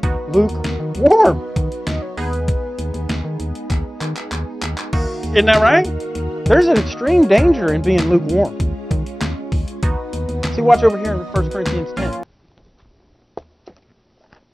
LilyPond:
<<
  \new Staff \with { instrumentName = "Soft synth lead" } { \time 4/4 \key ces \lydian \tempo 4 = 98 b'8 bes'4 b'4. dis''16 des''16 ces''8~ | ces''4 r2. | bes'8 aes'4 bes'4. des''16 ees''16 des''8~ | des''4 r2. |
b'4. dis''4 b'16 b'8. des''8 | }
  \new Staff \with { instrumentName = "Analog polysynth" } { \time 4/4 \key ces \lydian <b dis' fis'>2.~ <b dis' fis'>8 <ces' ees' aes'>8~ | <ces' ees' aes'>1 | <bes ees' ges'>1 | <aes des' f'>1 |
<b dis' fis'>2.~ <b dis' fis'>8 <bes des' f'>8 | }
  \new Staff \with { instrumentName = "String machine" } { \time 4/4 \key ces \lydian << { <b dis'>1~ | <b dis'>1 | <ees ges' bes'>1 | <des' f'>1 |
<b dis'>2.~ <b dis'>8 <bes des'>8 | } \\ { fis2.~ fis8 aes8~ | aes1 | f''1 | aes1 |
fis2.~ fis8 f8 | } >> }
  \new Staff \with { instrumentName = "FM bass" } { \clef bass \time 4/4 \key ces \lydian dis,16 r16 dis,16 dis,16 dis,16 dis16 dis,16 r16 dis,16 r16 dis16 r16 dis,16 r16 ees,8~ | ees,16 r16 ees,16 ees,16 ees,16 ees16 ees,16 r16 ees,16 r16 ees16 r16 ees,16 r16 ees,16 r16 | ees,16 r16 ees,16 ees,16 ees,16 ees16 ees,16 r16 ees,16 r16 ees16 r16 ees,16 r16 ees,16 r16 | ees,16 r16 ees,16 ees,16 ees,16 ees16 ees,16 r16 ees,16 r16 ees16 r16 ees,16 r16 ees,16 r16 |
dis,16 r16 dis,16 dis,16 dis,16 dis16 dis,16 r16 dis,16 r16 dis16 r16 dis,16 r16 bes,,16 r16 | }
  \new DrumStaff \with { instrumentName = "Drums" } \drummode { \time 4/4 <hh bd>8 hh16 hh16 <hh sn>8 hh16 hh16 hh8 <hh bd>16 hh16 <hh sn>8 hho16 hh16 | <hh bd>8 hh16 hh16 <hh sn>8 hh16 hh16 <hc hh bd>8 <hc hh>16 <hc hh>16 <hc hh>8 <hc hh>16 <hc hh>16 | <cymc bd>8 hh16 hh16 <hc hh sn>8 hh16 hh16 hh8 <hh bd>16 hh16 <hc hh sn>8 hho16 hh16 | <hh bd>8 hh16 hh16 <hc hh sn>8 hh16 hh16 <hh bd>8 <hh bd>16 hh16 <hc hh sn>8 <hho bd>16 hh16 |
<hh bd>8 hh16 hh16 <hc hh sn>8 hh16 hh16 hh8 <hh bd>16 hh16 <hc hh sn>8 hho16 hh16 | }
>>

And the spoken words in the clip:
Lukewarm. Isn't that right? There's an extreme danger in being lukewarm. See, watch over here in 1 Corinthians 10.